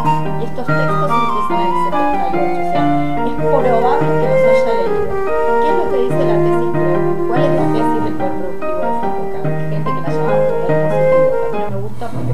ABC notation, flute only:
X:1
M:4/4
L:1/8
Q:1/4=144
K:Cm
V:1 name="Flute"
b z2 f' e' d' c' b | =b a g ^f =f3 z | B c B2 c2 B A | G B3 G F3 |
F2 F2 E4 | z8 | B c B2 c2 B A |]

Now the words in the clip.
Y estos textos empiezan en el 78. O sea, es probable que los haya leído. ¿Qué es lo que dice la tesis? ¿Cuál es la tesis del poder productivo de Foucault? Que hay gente que la llama poder positivo, que a mí no me gusta porque